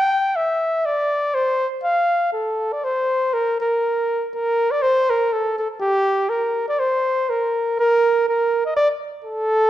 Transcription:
flugelhorn
Already playing: G5
0.36 E5
0.86 D5
1.34 C5
1.83 F5
2.33 A4
2.72 D5
2.84 C5
3.33 A#4
3.60 A#4
4.34 A#4
4.71 D5
4.82 C5
5.10 A#4
5.33 A4
5.59 A4
5.81 G4
6.29 A#4
6.68 D5
6.79 C5
7.30 A#4
7.80 A#4
8.29 A#4
8.65 D#5
8.76 D5
9.24 A4

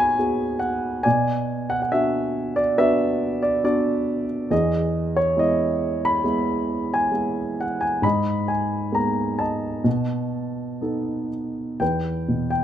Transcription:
grand piano
Already playing: G#2 B3 F#4 G#4 C#5 D#5 G#5 B5 C#6
0.18 B3 F#4 G#4
0.59 F#5
1.03 B2 D5 G#5
1.70 F#5
1.82 F#5
1.92 B3 D4 F#4 E5
2.56 D5
2.78 B3 D4 F#4 B4 E5
3.43 D5
3.64 B3 D4 F#4 D5
4.51 E2 G#4 D#5
5.17 C#5
5.36 G#3 B3 E4 D#5
6.05 B5
6.24 G#3 B3 E4
6.94 G#5
7.12 G#3 B3 E4
7.61 F#5
7.81 G#5
8.02 G#2 D#5 B5
8.48 G#5
8.92 G#3 A#3 B3 A#5
9.39 D#5 A5
9.84 B2
10.81 B3 D#4 A4
11.80 E2 B4 G5
12.28 B2
12.50 G5

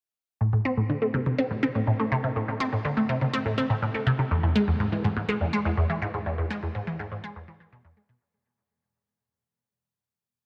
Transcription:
synth arpeggio sound
0.41 A2
0.53 A2
0.65 C4
0.77 A2
0.90 D3
1.02 A3
1.14 C3
1.26 C3
1.38 C4
1.51 A2
1.63 C4
1.75 A2
1.87 A2
2.00 A3
2.12 C3
2.24 C3
2.36 A2
2.48 A2
2.60 C4
2.73 A2
2.85 D3
2.97 A3
3.09 C3
3.21 C3
3.33 C4
3.46 A2
3.58 C4
3.70 A2
3.82 A2
3.94 A3
4.07 C3
4.19 C3
4.31 E2
4.43 E2
4.56 G#3
4.68 E2
4.80 G#2
4.92 E3
5.04 G#2
5.17 G#2
5.29 G#3
5.41 E2
5.53 G#3
5.65 E2
5.77 E2
5.90 E3
6.02 G#2
6.14 G#2
6.26 E2
6.38 E2
6.50 G#3
6.63 E2
6.75 G#2
6.87 E3
6.99 G#2
7.12 G#2
7.24 G#3
7.36 E2
7.48 E3
7.60 E3
7.72 B2
7.85 E2
7.97 G#3
8.09 B2

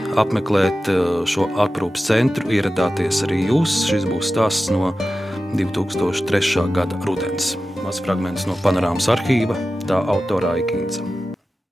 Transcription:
nylon-string guitar
Already playing: C3 A3 D#4 G4
0.27 C4
0.63 D3 D4 G4
1.02 A3
1.39 A3 D4 F#4
1.76 D4
2.09 A3 D4 D#4
2.27 D4
2.45 A3 D#4
2.63 F#4
2.79 G2 G4
3.11 D3
3.42 A#3 D4 A4
3.74 A#3
3.89 C5
4.06 A#3 D4 A#4
4.38 D3
4.68 G2 C5
5.00 G3 D5
5.32 C4 D#4
5.64 C4
5.94 C4 D#4 G4
6.26 G3
6.55 F#2 A4
6.86 F#3
7.16 C4 D4 A#4
7.47 C4
7.76 C4 D4 C5
8.07 F#3
8.36 G2 D5
8.66 D3 D#5
8.81 F5
8.95 A#3 D4 A5
9.11 G5
9.25 A#3 F5
9.40 D#5
9.54 A#3 D4 D5
9.84 D3
10.13 A#2 C5
10.41 A#3 A#4
10.73 G3 D4
11.06 G3

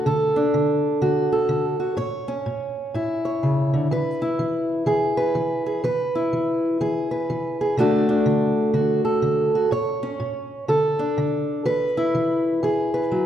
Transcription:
steel-string acoustic guitar
Already playing: A3
0.06 D3 A4
0.36 D4
0.54 D3
1.02 D3 F#4
1.32 A4
1.49 D3
1.80 F#4
1.97 A2 C#5
2.28 C#4
2.46 A2
2.94 A2 E4
3.25 C#5
3.43 C#3
3.74 D3
3.91 E3 B4
4.22 E4
4.39 E3
4.86 E3 G#4
5.17 B4
5.35 E3
5.66 G#4
5.84 E3 B4
6.15 E4
6.33 E3
6.81 E3 G#4
7.11 B4
7.30 E3
7.61 G#4
7.77 D3 A3 D4 F#4 A4
8.09 D4
8.26 D3
8.74 D3 F#4
9.05 A4
9.22 D3
9.55 F#4
9.71 A2 C#5
10.03 C#4
10.20 A2
10.68 D3 A4
10.99 D4
11.18 D3
11.65 E3 B4
11.97 E4
12.15 E3
12.63 E3 G#4
12.94 B4
13.12 F#3

